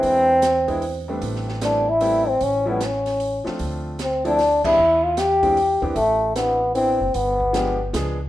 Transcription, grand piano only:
X:1
M:3/4
L:1/8
Q:"Swing" 1/4=152
K:Am
V:1 name="Grand piano"
[_A,CDEB]2 z [^G,B,CDE] z [=G,=A,B,CD]- | [G,A,B,CD]2 [G,A,B,CE] z [G,A,B,CE] z | z [F,G,A,^CE] z3 [F,A,=CDF]- | [F,A,CDF]2 z [F,A,CDE] z [E,_A,CDG] |
z3 [E,^G,^B,D=G] z [E,=B,^B,DG] | z2 [E,B,CDG] z [E,B,CDE] z | z2 [F,_A,B,DG] z [F,A,B,D_A] z |]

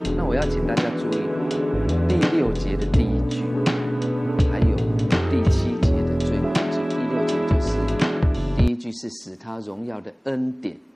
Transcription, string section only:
X:1
M:4/4
L:1/8
Q:"Swing 16ths" 1/4=83
K:Emix
V:1 name="String section"
[D,E,G,]8 | [D,A,B,]6 [=F,_E=GA]2 | [G,DE]8 |]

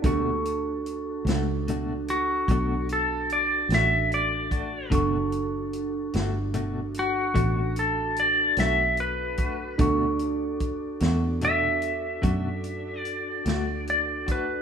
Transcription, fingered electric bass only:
X:1
M:12/8
L:1/8
Q:3/8=49
K:Bm
V:1 name="Fingered electric bass" clef=bass
D,,3 C,,3 B,,,3 A,,,3 | F,,,3 G,,,3 A,,,3 B,,,3 | D,,3 E,,3 F,,3 D,,3 |]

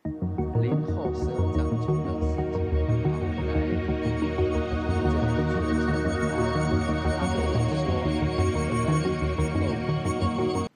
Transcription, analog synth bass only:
X:1
M:4/4
L:1/16
Q:1/4=90
K:Ebm
V:1 name="Analog synth bass" clef=bass
E,, G,, E,, B,, E, G,, E,, E,, G,, E,, B,, E, G,, E,, E,, G,, | E,, B,, E, G,, E,, E,, G,, E,, B,, E, G,, E,, E,, G,, E,, B,, | E, G,, E,, E,, G,, E,, B,, E, G,, E,, E,, G,, E,, B,, E, G,, | E,, E,, G,, E,, B,, E, G,, E,, E,, G,, B,, E, G,, G,, B,, G,, |]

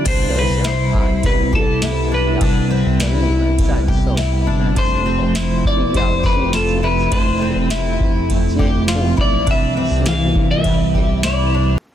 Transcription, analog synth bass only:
X:1
M:4/4
L:1/16
Q:1/4=102
K:C
V:1 name="Analog synth bass" clef=bass
C,,3 C,,3 C,,2 C,,8 | C,,3 C,,3 C,,8 G,,,2 | F,,,3 F,,,3 F,,,2 F,,,8 | F,,,3 F,,,3 F,,,8 B,,,2 |
C,,3 C,,3 C,,2 C,,8 |]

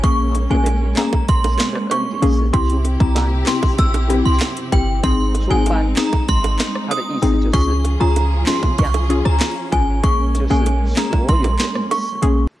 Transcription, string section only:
X:1
M:4/4
L:1/8
Q:1/4=96
K:Bbdor
V:1 name="String section"
[A,B,D]8 | [C,C=EG]8 | [A,E]8 | [F,DFA]8 |
[A,B,]8 |]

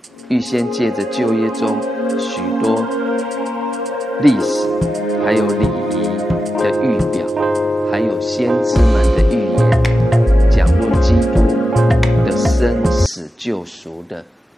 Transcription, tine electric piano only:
X:1
M:4/4
L:1/8
Q:"Swing 16ths" 1/4=110
K:Bbm
V:1 name="Tine electric piano"
z8 | z8 | [EFAc]3 [EFAc]4- [EFAc] | [EFAc]3 [EFAc]4 [EFAc] |
[DFAc]3 [DFAc]4- [DFAc] | [DFAc]3 [DFAc]4 [DFAc] |]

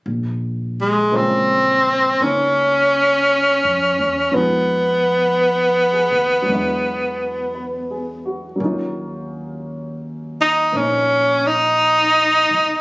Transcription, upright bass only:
X:1
M:4/4
L:1/8
Q:"Swing" 1/4=56
K:Bbm
V:1 name="Upright bass" clef=bass
B,,,4 D,,2- (3D,, F,, =E,, | F,,3 E,, =E,,4 | E,,4 B,,,3 _C,, |]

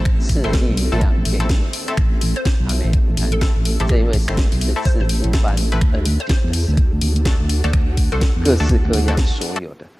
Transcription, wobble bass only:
X:1
M:4/4
L:1/16
Q:"Swing 16ths" 1/4=125
K:Ador
V:1 name="Wobble bass" clef=bass
A,,,3 G,,,2 B,,,2 A,,,3 A,,,3 z3 | A,,,3 z2 B,,,2 A,,,3 A,,,3 A,,,2 A,,, | A,,,3 G,,,2 B,,,2 z2 A,,,2 A,,,2 A,,,3 | D,,3 z2 E,,2 D,,3 D,,3 D,,2 D,, |
D,,3 C,,2 E,,2 D,,3 D,,3 z3 |]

